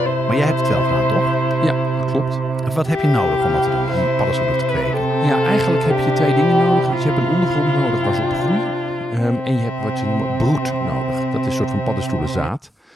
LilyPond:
<<
  \new Staff \with { instrumentName = "Violin" } { \time 3/4 \key c \major \tempo 4 = 58 c''2 r4 | e''8 f''8 e''4 g''8 f''8 | e''8 d''8 f''4 g''8 r8 | e''2. | }
  \new Staff \with { instrumentName = "Violin" } { \time 3/4 \key c \major e'2. | g'4 c''8. b'16 a'4 | g'4 f'2 | c'2. | }
  \new Staff \with { instrumentName = "Viola" } { \time 3/4 \key c \major c''2~ c''8 r8 | e'2 c'4 | d'8 e'4. d'4 | c'2. | }
  \new Staff \with { instrumentName = "Cello" } { \clef bass \time 3/4 \key c \major c2. | c2.~ | c2. | c2. | }
>>